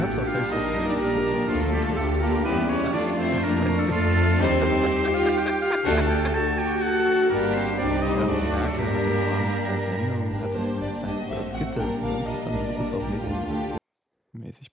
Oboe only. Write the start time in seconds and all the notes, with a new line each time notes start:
0.02 G5
0.27 F5
0.51 D#5
0.89 D5
1.00 A#4
1.49 F4
1.73 G4
1.96 A4
2.21 A#4
2.45 B4
2.69 C#5
2.93 D5
3.19 C5
3.43 A#4
3.79 A4
3.92 F4
4.41 C5
5.14 F5
5.38 G5
5.61 F5
5.86 F#5
6.10 G5
6.34 A5
6.58 G5
6.82 F#5
7.30 A#4
7.54 C5
7.78 D5
8.02 D#5
8.27 D5
8.66 A4
8.78 G4